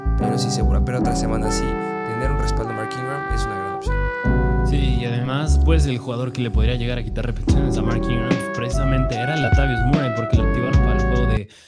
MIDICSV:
0, 0, Header, 1, 5, 480
1, 0, Start_track
1, 0, Tempo, 810811
1, 598, Time_signature, 4, 2, 24, 8
1, 6731, End_track
2, 0, Start_track
2, 0, Title_t, "Muted trumpet"
2, 0, Program_c, 0, 59
2, 0, Note_on_c, 0, 67, 87
2, 362, Note_off_c, 0, 67, 0
2, 847, Note_on_c, 0, 69, 93
2, 1568, Note_on_c, 0, 67, 94
2, 1577, Note_off_c, 0, 69, 0
2, 2290, Note_on_c, 0, 71, 99
2, 2298, Note_off_c, 0, 67, 0
2, 2764, Note_off_c, 0, 71, 0
2, 4654, Note_on_c, 0, 72, 69
2, 4693, Note_on_c, 0, 73, 96
2, 4701, Note_off_c, 0, 72, 0
2, 5165, Note_off_c, 0, 73, 0
2, 5171, Note_on_c, 0, 76, 89
2, 5410, Note_on_c, 0, 78, 105
2, 5419, Note_off_c, 0, 76, 0
2, 5889, Note_on_c, 0, 76, 103
2, 5898, Note_off_c, 0, 78, 0
2, 6129, Note_on_c, 0, 73, 99
2, 6138, Note_off_c, 0, 76, 0
2, 6731, Note_off_c, 0, 73, 0
2, 6731, End_track
3, 0, Start_track
3, 0, Title_t, "Felt piano"
3, 0, Program_c, 1, 0
3, 0, Control_c, 1, 64, 127
3, 0, Note_on_c, 1, 49, 67
3, 0, Note_on_c, 1, 55, 65
3, 0, Note_on_c, 1, 59, 55
3, 0, Note_on_c, 1, 78, 81
3, 96, Note_off_c, 1, 55, 0
3, 102, Note_off_c, 1, 59, 0
3, 108, Note_off_c, 1, 78, 0
3, 109, Note_off_c, 1, 49, 0
3, 115, Note_on_c, 1, 47, 48
3, 122, Note_on_c, 1, 55, 61
3, 127, Note_on_c, 1, 59, 55
3, 133, Note_on_c, 1, 78, 62
3, 155, Note_on_c, 1, 49, 58
3, 163, Note_off_c, 1, 47, 0
3, 586, Note_on_c, 1, 52, 79
3, 590, Note_off_c, 1, 55, 0
3, 599, Note_on_c, 1, 55, 71
3, 602, Note_off_c, 1, 59, 0
3, 605, Note_off_c, 1, 78, 0
3, 605, Control_c, 1, 64, 0
3, 610, Note_on_c, 1, 61, 67
3, 616, Note_off_c, 1, 49, 0
3, 622, Note_on_c, 1, 78, 86
3, 702, Control_c, 1, 64, 127
3, 2488, Note_off_c, 1, 52, 0
3, 2494, Note_off_c, 1, 55, 0
3, 2500, Note_off_c, 1, 61, 0
3, 2506, Note_off_c, 1, 78, 0
3, 2507, Note_on_c, 1, 47, 53
3, 2518, Note_on_c, 1, 55, 53
3, 2524, Control_c, 1, 64, 0
3, 2530, Note_on_c, 1, 59, 59
3, 2542, Note_on_c, 1, 66, 71
3, 2545, Note_on_c, 1, 49, 65
3, 2559, Note_off_c, 1, 47, 0
3, 2615, Control_c, 1, 64, 127
3, 4414, Note_off_c, 1, 55, 0
3, 4420, Note_off_c, 1, 59, 0
3, 4425, Note_on_c, 1, 52, 74
3, 4426, Note_off_c, 1, 66, 0
3, 4428, Note_off_c, 1, 49, 0
3, 4437, Note_on_c, 1, 55, 73
3, 4444, Control_c, 1, 64, 0
3, 4450, Note_on_c, 1, 61, 65
3, 4462, Note_on_c, 1, 66, 76
3, 4552, Control_c, 1, 64, 127
3, 6088, Note_off_c, 1, 52, 0
3, 6094, Note_off_c, 1, 55, 0
3, 6100, Note_off_c, 1, 61, 0
3, 6106, Note_off_c, 1, 66, 0
3, 6121, Note_on_c, 1, 52, 45
3, 6126, Note_on_c, 1, 55, 42
3, 6133, Note_on_c, 1, 61, 46
3, 6138, Note_on_c, 1, 69, 57
3, 6354, Note_on_c, 1, 49, 59
3, 6357, Note_off_c, 1, 55, 0
3, 6359, Note_off_c, 1, 52, 0
3, 6365, Note_off_c, 1, 61, 0
3, 6365, Control_c, 1, 64, 0
3, 6366, Note_on_c, 1, 55, 63
3, 6368, Note_off_c, 1, 69, 0
3, 6378, Note_on_c, 1, 59, 58
3, 6389, Note_on_c, 1, 66, 72
3, 6465, Control_c, 1, 64, 127
3, 6731, Note_off_c, 1, 49, 0
3, 6731, Note_off_c, 1, 55, 0
3, 6731, Note_off_c, 1, 59, 0
3, 6731, Note_off_c, 1, 66, 0
3, 6731, End_track
4, 0, Start_track
4, 0, Title_t, "Sub bass"
4, 0, Program_c, 2, 38
4, 26, Note_on_c, 2, 33, 90
4, 107, Note_off_c, 2, 33, 0
4, 362, Note_on_c, 2, 35, 88
4, 487, Note_off_c, 2, 35, 0
4, 602, Note_on_c, 2, 28, 97
4, 1018, Note_off_c, 2, 28, 0
4, 1319, Note_on_c, 2, 31, 97
4, 1527, Note_off_c, 2, 31, 0
4, 1946, Note_on_c, 2, 30, 90
4, 2027, Note_off_c, 2, 30, 0
4, 2278, Note_on_c, 2, 31, 79
4, 2405, Note_off_c, 2, 31, 0
4, 2518, Note_on_c, 2, 33, 96
4, 2936, Note_off_c, 2, 33, 0
4, 3239, Note_on_c, 2, 37, 95
4, 3447, Note_off_c, 2, 37, 0
4, 3865, Note_on_c, 2, 35, 83
4, 3946, Note_off_c, 2, 35, 0
4, 3960, Note_on_c, 2, 26, 89
4, 4168, Note_off_c, 2, 26, 0
4, 4200, Note_on_c, 2, 27, 91
4, 4408, Note_off_c, 2, 27, 0
4, 4438, Note_on_c, 2, 28, 98
4, 4855, Note_off_c, 2, 28, 0
4, 5159, Note_on_c, 2, 31, 101
4, 5368, Note_off_c, 2, 31, 0
4, 5785, Note_on_c, 2, 30, 93
4, 5866, Note_off_c, 2, 30, 0
4, 6117, Note_on_c, 2, 31, 81
4, 6245, Note_off_c, 2, 31, 0
4, 6359, Note_on_c, 2, 33, 94
4, 6731, Note_off_c, 2, 33, 0
4, 6731, End_track
5, 0, Start_track
5, 0, Title_t, "Drums"
5, 4433, Note_on_c, 9, 42, 62
5, 4433, Note_on_c, 9, 82, 66
5, 4437, Note_on_c, 9, 36, 97
5, 4492, Note_off_c, 9, 42, 0
5, 4492, Note_off_c, 9, 82, 0
5, 4496, Note_off_c, 9, 36, 0
5, 4583, Note_on_c, 9, 82, 43
5, 4642, Note_off_c, 9, 82, 0
5, 4682, Note_on_c, 9, 82, 49
5, 4742, Note_off_c, 9, 82, 0
5, 4920, Note_on_c, 9, 38, 105
5, 4922, Note_on_c, 9, 42, 57
5, 4922, Note_on_c, 9, 82, 66
5, 4979, Note_off_c, 9, 38, 0
5, 4981, Note_off_c, 9, 42, 0
5, 4981, Note_off_c, 9, 82, 0
5, 5057, Note_on_c, 9, 82, 48
5, 5117, Note_off_c, 9, 82, 0
5, 5150, Note_on_c, 9, 82, 42
5, 5210, Note_off_c, 9, 82, 0
5, 5398, Note_on_c, 9, 42, 61
5, 5398, Note_on_c, 9, 82, 59
5, 5457, Note_off_c, 9, 42, 0
5, 5457, Note_off_c, 9, 82, 0
5, 5542, Note_on_c, 9, 82, 46
5, 5601, Note_off_c, 9, 82, 0
5, 5638, Note_on_c, 9, 36, 95
5, 5646, Note_on_c, 9, 82, 43
5, 5697, Note_off_c, 9, 36, 0
5, 5705, Note_off_c, 9, 82, 0
5, 5879, Note_on_c, 9, 42, 68
5, 5879, Note_on_c, 9, 82, 72
5, 5882, Note_on_c, 9, 38, 105
5, 5939, Note_off_c, 9, 42, 0
5, 5939, Note_off_c, 9, 82, 0
5, 5941, Note_off_c, 9, 38, 0
5, 6016, Note_on_c, 9, 82, 44
5, 6075, Note_off_c, 9, 82, 0
5, 6115, Note_on_c, 9, 82, 39
5, 6116, Note_on_c, 9, 36, 89
5, 6175, Note_off_c, 9, 36, 0
5, 6175, Note_off_c, 9, 82, 0
5, 6354, Note_on_c, 9, 42, 66
5, 6354, Note_on_c, 9, 82, 60
5, 6358, Note_on_c, 9, 36, 102
5, 6413, Note_off_c, 9, 42, 0
5, 6413, Note_off_c, 9, 82, 0
5, 6417, Note_off_c, 9, 36, 0
5, 6505, Note_on_c, 9, 82, 43
5, 6564, Note_off_c, 9, 82, 0
5, 6604, Note_on_c, 9, 82, 45
5, 6663, Note_off_c, 9, 82, 0
5, 6731, End_track
0, 0, End_of_file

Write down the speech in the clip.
Pero si se perder otra semana así, tener un respaldo a Mark Ingram es una gran opción. Sí, y además, pues el jugador que le podría llegar a quitar repeticiones a Mark Ingram, pues, precisamente era Latavius Murray, porque lo activaron para el juego de,